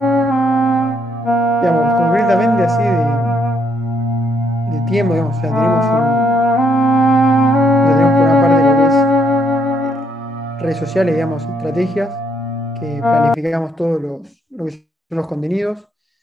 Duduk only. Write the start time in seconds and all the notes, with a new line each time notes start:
Already playing: C#4
0.31 C4
1.26 A#3
5.46 A3
5.98 A#3
6.57 C4
7.54 C#4
13.02 A#3